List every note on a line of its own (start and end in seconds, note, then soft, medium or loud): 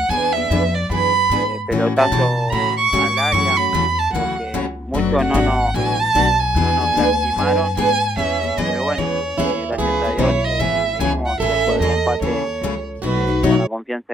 0.00 0.11 F#5 loud
0.09 0.48 E2 medium
0.09 0.31 E3 medium
0.09 0.31 B3 medium
0.09 0.31 D4 medium
0.09 0.31 G#4 medium
0.09 0.31 B4 medium
0.09 0.34 G#5 loud
0.33 0.50 D4 soft
0.33 0.50 G#4 medium
0.33 0.76 E5 medium
0.37 0.51 B3 soft
0.50 0.89 F2 medium
0.50 0.61 E3 medium
0.50 0.62 B3 medium
0.50 0.62 D4 medium
0.50 0.62 G#4 loud
0.50 0.62 B4 medium
0.75 0.90 D5 medium
0.90 1.29 F#2 medium
0.90 1.11 E3 medium
0.90 1.12 B3 medium
0.90 1.12 D4 medium
0.90 1.12 G#4 medium
0.90 1.12 B4 medium
0.90 1.52 B5 loud
1.30 1.69 G#2 medium
1.30 1.42 E3 medium
1.30 1.42 B3 medium
1.30 1.42 D4 medium
1.30 1.42 G#4 medium
1.30 1.42 B4 medium
1.70 2.10 A2 medium
1.70 1.92 C#3 medium
1.70 1.92 E3 medium
1.70 1.92 A3 medium
1.70 1.92 C#4 medium
1.70 1.93 F#4 medium
1.70 1.93 A4 medium
1.96 2.11 A3 soft
1.96 2.11 C#4 medium
1.96 2.11 F#4 medium
1.96 2.51 A5 medium
2.11 2.50 B2 medium
2.11 2.23 C#3 medium
2.11 2.23 E3 medium
2.11 2.23 A3 medium
2.11 2.23 C#4 medium
2.11 2.23 F#4 loud
2.11 2.23 A4 medium
2.50 2.91 A2 medium
2.50 2.73 C#3 medium
2.50 2.73 E3 medium
2.50 2.73 A3 medium
2.50 2.73 C#4 medium
2.50 2.73 F#4 medium
2.50 2.73 A4 medium
2.50 2.53 A#5 medium
2.50 2.76 B5 medium
2.77 3.19 C#6 loud
2.92 3.31 G#2 medium
2.92 3.03 C#3 medium
2.92 3.03 E3 medium
2.92 3.04 A3 medium
2.92 3.04 C#4 loud
2.92 3.04 F#4 medium
2.92 3.03 A4 medium
3.17 3.34 D6 medium
3.32 3.71 F#2 medium
3.32 3.54 C#3 medium
3.32 3.54 E3 medium
3.32 3.53 F#3 medium
3.32 3.54 A3 medium
3.32 3.54 C#4 medium
3.32 3.54 E4 medium
3.32 3.54 F#4 medium
3.32 3.54 A4 medium
3.32 3.59 C#6 loud
3.58 3.73 A3 soft
3.58 3.73 C#4 medium
3.58 3.72 F#4 medium
3.58 4.00 B5 medium
3.73 4.12 E2 medium
3.73 3.84 C#3 medium
3.73 3.84 E3 medium
3.73 3.84 F#3 medium
3.73 3.84 A3 medium
3.73 3.85 C#4 medium
3.73 3.84 E4 medium
3.73 3.85 F#4 medium
3.73 3.84 A4 medium
3.99 4.13 A5 medium
4.13 4.52 D2 medium
4.13 4.35 C#3 medium
4.13 4.35 E3 medium
4.13 4.34 F#3 medium
4.13 4.35 A3 medium
4.13 4.35 C#4 medium
4.13 4.34 E4 medium
4.13 4.35 F#4 medium
4.13 4.34 A4 medium
4.13 4.51 F#5 medium
4.54 4.93 C#2 medium
4.54 4.65 C#3 medium
4.54 4.65 E3 loud
4.54 4.65 F#3 medium
4.54 4.65 A3 loud
4.54 4.65 C#4 medium
4.54 4.65 E4 medium
4.54 4.65 F#4 medium
4.54 4.65 A4 medium
4.94 5.33 F#1 medium
4.94 5.14 B2 medium
4.94 5.15 F#3 medium
4.94 5.15 A3 medium
4.94 5.15 D4 medium
4.94 5.15 F#4 medium
4.94 5.15 B4 medium
5.19 5.33 A3 soft
5.19 5.34 D4 medium
5.19 5.33 F#4 medium
5.19 5.76 F#5 medium
5.34 5.73 G#1 medium
5.34 5.45 B2 medium
5.34 5.45 F#3 medium
5.34 5.45 A3 loud
5.34 5.45 D4 loud
5.34 5.45 F#4 loud
5.34 5.46 B4 loud
5.74 6.13 A1 medium
5.74 5.95 B2 medium
5.74 5.95 F#3 medium
5.74 5.96 A3 medium
5.74 5.96 D4 medium
5.74 5.96 F#4 medium
5.74 5.96 B4 medium
5.74 6.01 G#5 loud
6.00 6.41 A5 loud
6.15 6.54 B1 medium
6.15 6.26 B2 medium
6.15 6.26 F#3 medium
6.15 6.26 A3 loud
6.15 6.26 D4 medium
6.15 6.26 F#4 loud
6.15 6.27 B4 medium
6.40 7.76 G#5 loud
6.55 6.94 E2 medium
6.55 6.76 E3 medium
6.55 6.77 B3 medium
6.55 6.77 D4 medium
6.55 6.77 G#4 medium
6.55 6.77 B4 medium
6.81 6.96 B3 soft
6.81 6.96 D4 medium
6.81 6.95 G#4 medium
6.96 7.35 D2 medium
6.96 7.07 E3 medium
6.96 7.07 B3 medium
6.96 7.07 D4 loud
6.96 7.08 G#4 medium
6.96 7.08 B4 medium
7.36 7.75 F#2 medium
7.36 7.58 E3 medium
7.36 7.58 B3 medium
7.36 7.58 D4 medium
7.36 7.58 G#4 medium
7.36 7.58 B4 medium
7.77 8.16 G#2 medium
7.77 7.88 E3 medium
7.77 7.88 B3 medium
7.77 7.88 D4 loud
7.77 7.88 G#4 loud
7.77 7.88 B4 medium
7.77 8.15 G#5 loud
8.17 8.56 E2 medium
8.17 8.38 E3 medium
8.17 8.38 G#3 medium
8.17 8.38 B3 medium
8.17 9.42 C#4 medium
8.17 8.39 C#4 medium
8.17 8.39 G#4 medium
8.17 8.38 B4 medium
8.17 8.59 E5 medium
8.43 8.57 B3 soft
8.43 8.57 C#4 soft
8.43 8.57 G#4 medium
8.57 8.96 F#2 medium
8.57 8.68 E3 medium
8.57 8.68 G#3 medium
8.57 8.69 B3 medium
8.57 8.69 C#4 medium
8.57 8.69 G#4 medium
8.57 8.69 B4 medium
8.57 9.00 D#5 medium
8.98 9.37 E2 medium
8.98 9.19 E3 medium
8.98 9.19 G#3 medium
8.98 9.19 B3 medium
8.98 9.19 C#4 medium
8.98 9.19 G#4 medium
8.98 9.19 B4 medium
8.98 9.63 C#5 medium
9.38 9.77 D#2 medium
9.38 9.49 E3 medium
9.38 9.49 G#3 medium
9.38 9.50 B3 medium
9.38 9.50 C#4 medium
9.38 9.72 E4 medium
9.38 9.50 G#4 medium
9.38 9.50 B4 medium
9.72 9.78 G4 medium
9.78 10.17 C#2 medium
9.78 10.00 C#3 medium
9.78 10.00 E3 medium
9.78 9.99 G#3 medium
9.78 10.00 B3 medium
9.78 10.00 C#4 medium
9.78 10.00 E4 medium
9.78 10.20 G#4 medium
9.78 10.00 G#4 medium
9.78 10.16 B4 medium
10.04 10.18 B3 soft
10.04 10.18 C#4 medium
10.04 10.18 G#4 medium
10.17 10.57 B1 medium
10.17 10.30 C#3 medium
10.17 10.30 E3 medium
10.17 10.30 G#3 medium
10.17 10.30 B3 medium
10.17 10.30 C#4 medium
10.17 11.36 E4 medium
10.17 10.30 E4 medium
10.17 10.30 G#4 medium
10.17 10.46 C#5 medium
10.45 10.61 D#5 medium
10.59 10.98 G#1 medium
10.59 10.81 C#3 medium
10.59 10.80 E3 medium
10.59 10.81 G#3 medium
10.59 10.81 B3 medium
10.59 10.81 C#4 medium
10.59 10.81 E4 medium
10.59 10.81 G#4 medium
10.59 10.99 E5 medium
10.99 11.39 C#2 medium
10.99 11.11 C#3 medium
10.99 11.11 E3 medium
10.99 11.11 G#3 medium
10.99 11.11 B3 medium
10.99 11.11 C#4 loud
10.99 11.12 E4 medium
10.99 11.11 G#4 medium
10.99 11.11 G#5 medium
11.26 11.40 F#5 medium
11.40 11.79 A1 medium
11.40 11.62 C#3 medium
11.40 11.62 E3 medium
11.40 11.62 G#3 medium
11.40 11.62 A3 medium
11.40 11.62 C#4 medium
11.40 11.62 E4 medium
11.40 11.62 G#4 medium
11.40 12.98 A4 medium
11.40 11.62 A4 medium
11.40 11.78 E5 medium
11.66 11.81 A3 soft
11.66 11.81 C#4 soft
11.66 11.80 G#4 medium
11.80 12.19 E2 medium
11.80 11.92 C#3 medium
11.80 11.92 E3 medium
11.80 11.92 G#3 medium
11.80 11.92 A3 medium
11.80 11.93 C#4 medium
11.80 11.93 E4 medium
11.80 11.93 G#4 medium
11.80 11.93 A4 medium
11.80 12.19 D#5 medium
12.21 12.60 D#2 medium
12.21 12.43 C#3 medium
12.21 12.43 E3 medium
12.21 12.43 G#3 medium
12.21 12.43 A3 medium
12.21 12.43 C#4 medium
12.21 12.43 E4 medium
12.21 12.43 G#4 medium
12.21 12.43 A4 medium
12.21 12.83 C#5 medium
12.61 13.01 C#2 medium
12.61 12.74 C#3 medium
12.61 12.74 E3 medium
12.61 12.74 G#3 medium
12.61 12.74 A3 medium
12.61 12.74 C#4 loud
12.61 12.74 E4 medium
12.61 12.74 G#4 medium
12.61 12.74 A4 medium
13.02 13.42 B1 medium
13.02 13.23 B2 medium
13.02 13.24 D#3 medium
13.02 13.23 F#3 medium
13.02 13.24 A3 medium
13.02 13.24 B3 medium
13.02 13.24 D#4 medium
13.02 13.68 F#4 loud
13.02 13.24 F#4 medium
13.02 13.24 A4 medium
13.02 13.45 B4 medium
13.27 13.43 A3 soft
13.27 13.42 D#4 medium
13.27 13.42 F#4 medium
13.43 13.68 B2 medium
13.43 13.54 B2 medium
13.43 13.54 D#3 medium
13.43 13.54 F#3 medium
13.43 13.54 A3 medium
13.43 13.55 B3 medium
13.43 13.54 D#4 medium
13.43 13.54 F#4 loud
13.43 13.55 A4 medium
13.43 13.68 C#5 medium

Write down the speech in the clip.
eh, eh, pelotazos al área creo que muchos no nos no nos lastimaron pero bueno gracias a Dios seguimos después del empate con la confianza